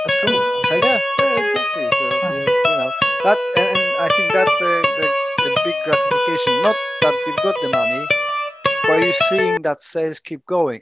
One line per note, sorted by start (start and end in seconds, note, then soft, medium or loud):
0.09 0.27 C#5 medium
0.27 0.63 B4 medium
0.64 0.82 B4 medium
0.82 1.18 C#5 medium
1.19 1.37 C#5 loud
1.37 1.55 G#4 medium
1.56 1.92 D#5 medium
1.92 2.10 C#5 medium
2.11 2.47 C#5 medium
2.47 2.65 B4 medium
2.65 3.01 E5 loud
3.02 3.20 C#5 medium
3.20 3.56 B4 medium
3.57 3.74 B4 medium
3.75 4.10 C#5 medium
4.10 4.28 D5 medium
4.30 4.47 A4 medium
4.47 4.83 D5 medium
4.84 5.01 C#5 medium
5.03 5.38 C#5 medium
5.39 5.56 B4 medium
5.57 5.92 D#5 loud
5.93 6.11 C#5 medium
6.11 6.46 B4 medium
6.47 6.65 B4 medium
6.65 7.02 C#5 medium
7.02 7.37 B4 medium
7.38 7.56 D#5 medium
7.56 7.73 B4 medium
7.73 8.10 E5 medium
8.11 8.47 D5 medium
8.66 8.84 C#5 medium
8.84 9.02 A4 medium
9.02 9.20 C#5 medium
9.21 9.39 E5 medium
9.38 9.57 A4 medium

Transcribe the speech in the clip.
That's cool. I'll take Yeah, it. yeah, exactly. So Ah. you, you know that, and, and I think that's the, the the big gratification. Not that you've got the money, but you're seeing that sales keep going.